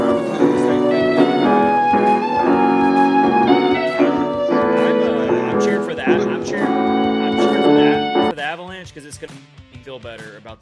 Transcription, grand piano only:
0.00 0.11 A#1 medium
0.00 0.11 A#2 medium
0.00 0.11 E3 medium
0.00 0.11 A#3 medium
0.00 0.11 C#4 medium
0.00 0.11 F#4 medium
0.22 0.28 G#1 soft
0.29 0.35 A1 medium
0.34 0.40 A#1 medium
0.38 1.13 B1 medium
0.38 1.13 B2 medium
0.38 1.12 D3 medium
0.38 1.13 F#3 medium
0.38 1.13 B3 medium
0.38 1.14 F#4 medium
1.17 1.39 F#1 medium
1.17 1.39 F#2 medium
1.17 1.39 D3 medium
1.17 1.39 F#3 medium
1.17 1.39 B3 medium
1.17 1.39 F#4 medium
1.43 1.64 E2 medium
1.43 1.64 E3 medium
1.43 1.64 G#3 medium
1.43 1.64 B3 medium
1.43 1.65 G#4 medium
1.93 2.15 B1 medium
1.93 2.15 B2 medium
1.93 2.15 E3 medium
1.93 2.15 G#3 medium
1.93 2.15 B3 medium
1.93 2.15 G#4 medium
2.26 2.32 D#2 soft
2.33 2.39 E2 medium
2.39 2.45 F2 medium
2.44 3.19 F#2 medium
2.44 3.17 E3 medium
2.44 3.18 F#3 medium
2.44 3.18 A#3 medium
2.44 3.19 C#4 medium
2.48 3.20 F#4 medium
3.22 3.44 C#2 medium
3.22 3.44 C#3 medium
3.22 3.44 E3 medium
3.22 3.44 A#3 medium
3.22 3.44 C#4 medium
3.22 3.44 F#4 medium
3.48 3.70 F#2 medium
3.48 3.69 D3 medium
3.48 3.70 F#3 medium
3.48 3.69 B3 medium
3.48 3.70 F#4 medium
3.98 4.20 F#2 medium
3.98 4.21 D3 medium
3.98 4.21 F#3 medium
3.98 4.21 B3 medium
3.98 4.20 F#4 medium
4.50 5.24 E2 medium
4.50 5.24 E3 medium
4.50 5.24 A3 medium
4.50 5.25 B3 medium
4.50 5.25 A4 medium
5.28 5.50 B1 medium
5.28 5.50 B2 medium
5.28 5.50 E3 medium
5.28 5.50 A3 medium
5.28 5.50 B3 medium
5.28 5.50 A4 medium
5.52 5.75 E2 medium
5.52 5.75 E3 medium
5.52 5.75 G#3 medium
5.52 5.75 B3 medium
5.52 5.75 G#4 medium
6.06 6.29 B1 medium
6.06 6.29 B2 medium
6.06 6.29 E3 medium
6.06 6.29 G#3 medium
6.06 6.29 B3 medium
6.06 6.29 G#4 medium
6.41 6.47 F#1 soft
6.47 6.53 G1 soft
6.53 6.60 G#1 medium
6.60 7.34 A1 medium
6.60 7.34 A2 medium
6.60 7.34 E3 medium
6.60 7.34 A3 medium
6.60 7.35 C#4 medium
6.60 7.36 F#4 medium
7.38 7.60 E1 medium
7.38 7.59 E2 medium
7.38 7.59 E3 medium
7.38 7.59 A3 medium
7.38 7.59 C#4 medium
7.38 7.60 F#4 medium
7.64 7.85 D2 medium
7.64 7.85 D3 medium
7.64 7.85 F#3 medium
7.64 7.85 A3 medium
7.64 7.85 D4 medium
7.64 7.85 A4 medium
8.15 8.31 A1 medium
8.15 8.31 A2 medium
8.15 8.31 F#3 medium
8.15 8.31 A3 medium
8.15 8.31 D4 medium
8.15 8.31 A4 medium

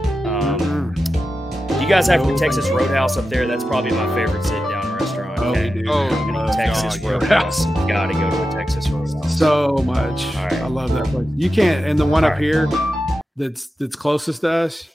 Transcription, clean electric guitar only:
0.06 0.23 G4 medium
0.25 0.54 F4 medium
1.72 1.88 A4 medium
1.90 2.25 G4 medium
2.28 2.44 C5 medium
2.47 2.63 D5 medium
2.65 3.17 D5 medium
3.92 4.08 F#4 medium
3.92 4.09 D5 medium
4.09 4.27 F#4 medium
4.09 4.28 D5 medium
4.27 4.44 A4 medium
4.27 4.45 C5 medium
4.45 4.62 A4 medium
4.45 4.63 C5 medium
4.64 5.71 D5 medium
6.12 6.31 C6 medium
6.31 6.48 A5 medium
6.48 6.67 G5 medium
6.67 7.38 F5 medium
7.40 7.60 C5 medium
7.60 7.78 A4 medium
7.78 7.96 G4 medium
7.96 8.13 A4 medium
8.15 9.75 A4 medium
12.74 12.91 D6 medium
12.93 13.11 A5 medium
13.11 13.21 G5 medium

